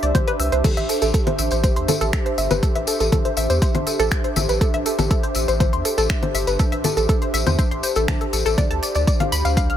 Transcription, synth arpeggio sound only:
0.03 0.14 D5 medium
0.15 0.20 C5 medium
0.28 0.39 B4 loud
0.40 0.49 E6 medium
0.52 0.61 C5 medium
0.64 0.74 A4 medium
0.77 0.82 E5 loud
0.89 0.98 A4 medium
1.02 1.11 A4 medium
1.14 1.23 A4 medium
1.27 1.32 C5 medium
1.39 1.51 E5 loud
1.52 1.60 C5 medium
1.64 1.73 C5 medium
1.76 1.85 C6 medium
1.88 1.97 A4 medium
2.01 2.06 A4 loud
2.13 2.25 E5 medium
2.26 2.31 C5 medium
2.38 2.50 E5 loud
2.51 2.62 B4 medium
2.63 2.72 A4 medium
2.75 2.81 E5 loud
2.88 2.97 A4 medium
3.00 3.09 A4 medium
3.12 3.21 A4 medium
3.25 3.30 C5 medium
3.37 3.49 E5 loud
3.50 3.58 C5 medium
3.62 3.71 C5 medium
3.75 3.83 C6 medium
3.87 3.96 A4 medium
3.99 4.05 A4 loud
4.24 4.29 C5 medium
4.36 4.48 E5 loud
4.49 4.60 B4 medium
4.61 4.70 A4 medium
4.74 4.79 E5 loud
4.86 4.95 A4 medium
4.99 5.07 A4 medium
5.11 5.20 A4 medium
5.23 5.29 C5 medium
5.35 5.48 E5 loud
5.48 5.57 C5 medium
5.60 5.69 C5 medium
5.73 5.82 C6 medium
5.85 5.94 A4 medium
5.98 6.03 A4 loud
6.10 6.22 E5 medium
6.23 6.28 C5 medium
6.35 6.47 E5 loud
6.47 6.59 B4 medium
6.59 6.69 A4 medium
6.72 6.77 E5 loud
6.84 6.93 A4 medium
6.97 7.06 A4 medium
7.09 7.18 A4 medium
7.22 7.27 C5 medium
7.34 7.46 E5 loud
7.47 7.55 C5 medium
7.59 7.68 C5 medium
7.71 7.80 C6 medium
7.83 7.89 C5 medium
7.96 8.08 A4 medium
8.08 8.20 A5 medium
8.21 8.30 A4 medium
8.33 8.45 A4 medium
8.46 8.54 A4 loud
8.58 8.67 D5 medium
8.71 8.76 A5 loud
8.83 8.92 D5 medium
8.95 9.04 D5 medium
9.07 9.17 D5 medium
9.20 9.25 F5 medium
9.32 9.44 B5 loud
9.45 9.54 F5 medium
9.57 9.66 F5 medium
9.70 9.76 F6 medium

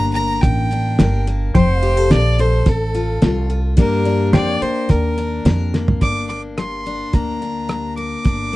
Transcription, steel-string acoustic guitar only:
0.00 0.38 G3 medium
0.00 1.26 A#3 medium
0.00 0.71 D4 medium
0.16 0.99 A#4 medium
0.44 0.94 D3 medium
0.72 1.55 D4 medium
1.00 1.49 G3 medium
1.00 1.52 A#4 medium
1.27 1.55 A#3 medium
1.55 2.05 F3 medium
1.83 1.97 G4 medium
1.97 2.38 A4 medium
2.11 2.61 C4 medium
2.39 3.75 A4 medium
2.66 3.16 C3 medium
2.94 3.21 F4 medium
3.22 3.72 C4 medium
3.22 3.48 F4 medium
3.50 3.74 F4 medium
3.77 4.27 G2 medium
3.77 4.32 G3 medium
3.77 5.73 A#3 medium
3.77 4.04 D4 medium
4.05 5.16 D4 medium
4.33 4.84 G3 medium
4.62 5.44 A#4 medium
4.89 5.39 D3 medium
5.18 6.01 D4 medium
5.45 5.95 G3 medium
5.45 5.98 A#4 medium
5.74 6.29 A#3 medium
6.01 6.51 G2 medium
6.01 6.86 D4 medium
6.30 7.14 A#3 soft
6.58 7.08 G3 medium
6.86 7.41 D4 soft
7.13 7.63 D3 medium
7.13 8.53 A#3 medium
7.42 8.25 D4 soft
7.69 8.19 G3 medium
7.97 8.56 A#4 medium
8.24 8.56 G2 medium
8.24 8.56 D4 soft

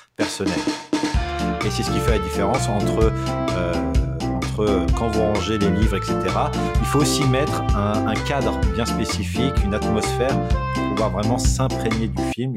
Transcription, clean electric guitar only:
1.39 1.50 F3 medium
1.39 1.50 A3 medium
1.39 1.50 D4 medium
1.39 1.50 F4 medium
1.62 muted clean electric guitar stroke soft
1.86 1.96 F3 medium
1.86 1.97 A3 medium
1.86 1.97 D4 medium
1.86 1.97 F4 loud
2.08 muted clean electric guitar stroke soft
2.34 2.44 F3 medium
2.34 2.44 A3 medium
2.34 2.44 D4 medium
2.34 2.45 F4 medium
2.80 2.90 F3 medium
2.80 2.90 A3 medium
2.80 2.91 D4 medium
2.80 2.91 F4 medium
3.27 3.37 G3 loud
3.27 3.37 C4 medium
3.27 3.38 E4 medium
3.27 3.38 G4 loud
3.48 muted clean electric guitar stroke soft
3.73 3.84 G3 medium
3.73 3.84 C4 medium
3.73 3.84 E4 loud
3.73 3.84 G4 medium
4.20 4.30 G3 medium
4.20 4.31 C4 medium
4.20 4.31 E4 medium
4.20 4.31 G4 medium
4.67 4.77 G3 medium
4.67 4.78 C4 medium
4.67 4.78 E4 medium
4.67 4.78 G4 medium
5.14 5.24 F3 medium
5.14 5.24 A3 medium
5.14 5.25 D4 medium
5.14 5.25 F4 medium
5.36 muted clean electric guitar stroke soft
5.60 5.71 F3 medium
5.60 5.71 A3 medium
5.60 5.71 D4 medium
5.60 5.72 F4 medium
5.82 muted clean electric guitar stroke soft
6.07 6.18 F3 medium
6.07 6.18 A3 medium
6.07 6.18 D4 medium
6.07 6.18 F4 medium
6.54 6.64 F3 medium
6.54 6.64 A3 medium
6.54 6.65 D4 medium
6.54 6.65 F4 medium
7.00 7.11 G3 loud
7.00 7.11 C4 medium
7.00 7.11 E4 loud
7.00 7.11 G4 loud
7.22 muted clean electric guitar stroke soft
7.46 7.57 G3 medium
7.46 7.58 C4 medium
7.46 7.58 E4 medium
7.46 7.58 G4 loud
7.94 8.04 G3 medium
7.94 8.05 C4 medium
7.94 8.05 E4 medium
7.94 8.05 G4 medium
8.39 8.51 G3 medium
8.39 8.51 C4 medium
8.39 8.51 E4 loud
8.39 8.52 G4 medium
8.86 8.98 F3 medium
8.86 8.98 A3 medium
8.86 8.98 D4 medium
8.86 8.98 F4 medium
9.09 muted clean electric guitar stroke soft
9.34 9.45 F3 medium
9.34 9.45 A3 medium
9.34 9.46 D4 medium
9.34 9.46 F4 medium
9.57 muted clean electric guitar stroke soft
9.81 9.92 F3 medium
9.81 9.92 A3 medium
9.81 9.92 D4 medium
9.81 9.92 F4 medium
10.29 10.39 F3 medium
10.29 10.39 A3 medium
10.29 10.40 D4 medium
10.29 10.40 F4 medium
10.76 10.86 G3 medium
10.76 10.86 C4 medium
10.76 10.87 E4 medium
10.76 10.87 G4 medium
10.98 muted clean electric guitar stroke soft
11.23 11.33 G3 medium
11.23 11.34 C4 medium
11.23 11.34 E4 medium
11.23 11.34 G4 medium
11.70 11.80 G3 medium
11.70 11.80 C4 loud
11.70 11.80 E4 medium
11.70 11.81 G4 medium
12.17 12.27 G3 medium
12.17 12.27 C4 medium
12.17 12.28 E4 medium
12.17 12.28 G4 medium

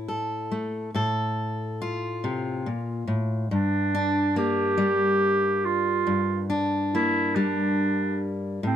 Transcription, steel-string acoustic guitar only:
0.00 0.90 A2 medium
0.00 0.90 E4 soft
0.08 0.89 A4 soft
0.51 0.90 A3 soft
0.94 2.66 A2 medium
0.94 3.47 A4 medium
1.82 3.47 F4 medium
2.24 2.66 C3 medium
2.66 3.07 A#2 soft
3.07 3.51 A2 soft
3.51 6.05 G2 medium
3.95 6.48 D4 medium
4.36 6.94 A#3 medium
4.78 6.02 G3 medium
6.07 8.63 G2 medium
6.50 8.64 D4 soft
6.95 8.66 A#3 soft
7.36 8.59 G3 medium
8.63 8.76 A2 medium

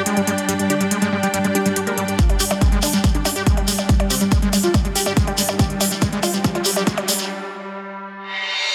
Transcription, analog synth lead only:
0.17 0.22 G3 medium
0.27 0.33 G3 medium
0.49 0.54 G3 medium
0.59 0.64 G3 medium
0.70 0.75 D4 medium
0.81 0.86 G3 medium
1.02 1.07 G3 medium
1.12 1.18 G3 medium
1.23 1.28 G4 medium
1.34 1.39 G3 medium
1.44 1.50 G3 medium
1.55 1.60 G4 medium
1.66 1.71 G3 medium
1.76 1.81 G3 medium
1.87 1.92 A#4 medium
1.98 2.03 G3 medium
2.08 2.13 G3 medium
2.19 2.24 F4 loud
2.30 2.35 G3 medium
2.40 2.45 G3 medium
2.61 2.67 G3 medium
2.72 2.77 G3 medium
2.83 2.88 D4 medium
2.93 2.98 G3 medium
3.04 3.09 G3 medium
3.15 3.20 D4 medium
3.25 3.30 G3 medium
3.36 3.41 G3 medium
3.57 3.62 G3 medium
3.68 3.73 G3 medium
3.89 3.94 G3 medium
4.00 4.05 G3 medium
4.10 4.16 C4 medium
4.21 4.26 G3 medium
4.42 4.47 G3 medium
4.53 4.58 G3 medium
4.64 4.69 F4 medium
4.74 4.79 G3 medium
4.85 4.90 G3 medium
4.95 5.01 G4 medium
5.06 5.11 G3 medium
5.17 5.22 G3 medium
5.27 5.33 G4 medium
5.38 5.43 G3 medium
5.49 5.54 G3 medium
5.59 5.64 G4 loud
5.70 5.75 G3 medium
5.81 5.86 G3 medium
6.02 6.07 G3 medium
6.12 6.18 G3 medium
6.23 6.28 F4 medium
6.34 6.39 G3 medium
6.44 6.50 G3 medium
6.55 6.60 F4 medium
6.66 6.71 G3 medium
6.76 6.81 G3 medium
6.98 7.03 G3 medium
7.08 7.13 G3 medium

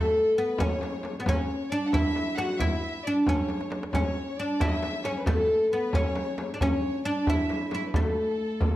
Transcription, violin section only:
0.00 0.37 A4 medium
0.37 0.58 B4 medium
0.58 1.09 C#5 medium
1.26 1.68 C#5 medium
1.70 1.86 D5 medium
1.86 1.93 F#5 medium
1.92 2.37 E5 medium
2.37 2.60 F#5 medium
2.59 3.04 E5 medium
3.04 3.20 D5 medium
3.22 3.28 D5 medium
3.28 3.78 C#5 medium
3.92 4.34 C#5 medium
4.38 4.60 D5 medium
4.60 5.05 E5 medium
5.05 5.20 C#5 medium
5.19 5.27 B4 soft
5.27 5.72 A4 medium
5.71 5.92 B4 medium
5.94 6.44 C#5 medium
6.61 7.03 C#5 medium
7.07 7.28 D5 medium
7.28 7.70 E5 medium
7.71 7.86 E5 medium
7.86 7.94 B4 soft
7.93 8.75 A4 medium

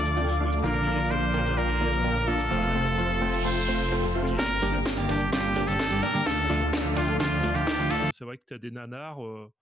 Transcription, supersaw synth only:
0.00 0.14 A3 medium
0.00 0.14 D4 medium
0.00 0.14 F4 medium
0.00 0.14 D5 medium
0.00 0.14 F5 medium
0.17 0.30 A3 medium
0.17 0.30 D4 medium
0.17 0.30 F4 medium
0.17 0.30 D5 medium
0.17 0.30 G5 medium
0.40 0.61 A3 medium
0.40 0.61 D4 medium
0.40 0.61 F4 medium
0.40 0.61 D5 medium
0.40 0.61 F5 medium
0.64 0.77 A#3 medium
0.64 0.77 D4 medium
0.64 0.77 F4 medium
0.64 0.77 D5 medium
0.64 0.77 F5 loud
0.87 1.08 A#3 medium
0.87 1.08 D4 medium
0.87 1.08 F4 medium
0.87 1.08 D5 medium
0.87 1.08 F5 loud
1.10 1.30 A#3 medium
1.10 1.30 D4 medium
1.10 1.30 F4 medium
1.10 1.30 D5 medium
1.10 1.30 F5 medium
1.34 1.55 A#3 medium
1.34 1.55 D4 medium
1.34 1.55 F4 medium
1.34 1.55 D5 medium
1.34 1.55 G5 medium
1.57 1.70 A#3 medium
1.57 1.70 D4 medium
1.57 1.70 F4 medium
1.57 1.70 D5 medium
1.57 1.70 G5 medium
1.81 2.02 A#3 medium
1.81 2.02 D4 medium
1.81 2.02 F4 medium
1.81 2.02 D5 medium
1.81 2.02 F5 medium
2.04 2.17 A#3 medium
2.04 2.17 D4 medium
2.04 2.17 F4 medium
2.04 2.17 D5 medium
2.04 2.17 G5 medium
2.28 2.48 A#3 medium
2.28 2.48 D4 medium
2.28 2.48 F4 medium
2.28 2.48 D5 medium
2.28 2.48 F5 medium
2.51 2.64 A3 medium
2.51 2.64 C4 medium
2.51 2.64 F4 medium
2.51 2.64 C5 medium
2.51 2.64 F5 loud
2.75 2.95 A3 loud
2.75 2.95 C4 medium
2.75 2.95 F4 medium
2.75 2.95 C5 medium
2.75 2.95 F5 loud
2.98 3.18 A3 medium
2.98 3.18 C4 medium
2.98 3.18 F4 medium
2.98 3.18 C5 medium
2.98 3.18 F5 medium
3.21 3.42 A3 medium
3.21 3.42 C4 medium
3.21 3.42 F4 medium
3.21 3.42 C5 medium
3.21 3.42 G5 medium
3.45 3.58 A3 medium
3.45 3.58 C4 medium
3.45 3.58 F4 medium
3.45 3.58 C5 medium
3.45 3.58 G5 medium
3.68 3.89 A3 medium
3.68 3.89 C4 medium
3.68 3.89 F4 medium
3.68 3.89 C5 medium
3.68 3.89 F5 medium
3.92 4.05 A3 medium
3.92 4.05 C4 medium
3.92 4.05 F4 medium
3.92 4.05 C5 medium
3.92 4.05 G5 medium
4.15 4.36 A3 medium
4.15 4.36 C4 medium
4.15 4.36 F4 medium
4.15 4.36 C5 medium
4.15 4.36 F5 medium
4.39 4.52 A#3 medium
4.39 4.52 D4 medium
4.39 4.52 G4 medium
4.39 4.52 D5 medium
4.39 4.52 G5 loud
4.62 4.83 A#3 loud
4.62 4.83 D4 medium
4.62 4.83 G4 loud
4.62 4.83 D5 medium
4.62 4.83 G5 loud
4.86 5.06 A#3 medium
4.86 5.06 D4 medium
4.86 5.05 G4 medium
4.86 5.05 D5 medium
4.86 5.05 G5 medium
5.09 5.30 A#3 medium
5.09 5.30 D4 medium
5.09 5.30 G4 medium
5.09 5.30 D5 medium
5.09 5.30 A5 medium
5.32 5.45 A#3 medium
5.32 5.45 D4 medium
5.32 5.45 G4 medium
5.32 5.45 D5 medium
5.32 5.45 A5 loud
5.56 5.77 A#3 medium
5.56 5.77 D4 medium
5.56 5.77 G4 medium
5.56 5.77 D5 medium
5.56 5.77 G5 medium
5.79 5.92 A#3 medium
5.79 5.92 D4 medium
5.79 5.92 G4 medium
5.79 5.92 D5 medium
5.79 5.92 A5 medium
6.03 6.23 A#3 medium
6.03 6.23 D4 medium
6.03 6.23 G4 medium
6.03 6.23 D5 medium
6.03 6.23 G5 medium
6.26 6.39 A3 loud
6.26 6.39 D4 medium
6.26 6.39 F4 medium
6.26 6.39 D5 medium
6.26 6.39 F5 loud
6.50 6.70 A3 medium
6.50 6.70 D4 medium
6.50 6.70 F4 medium
6.50 6.70 D5 medium
6.50 6.70 F5 loud
6.73 6.93 A3 medium
6.73 6.93 D4 medium
6.73 6.93 F4 medium
6.73 6.93 D5 medium
6.73 6.93 F5 medium
6.96 7.17 A3 medium
6.96 7.17 D4 medium
6.96 7.17 F4 medium
6.96 7.17 D5 medium
6.96 7.17 G5 medium
7.20 7.33 A3 medium
7.20 7.33 D4 medium
7.20 7.33 F4 medium
7.20 7.33 D5 medium
7.20 7.33 G5 medium
7.43 7.64 A3 medium
7.43 7.64 D4 medium
7.43 7.64 F4 medium
7.43 7.64 D5 medium
7.43 7.64 F5 medium
7.67 7.80 A3 medium
7.67 7.80 D4 medium
7.67 7.80 F4 medium
7.67 7.80 D5 medium
7.67 7.80 G5 medium
7.90 8.11 A3 medium
7.90 8.11 D4 medium
7.90 8.11 F4 medium
7.90 8.11 D5 medium
7.90 8.11 F5 medium

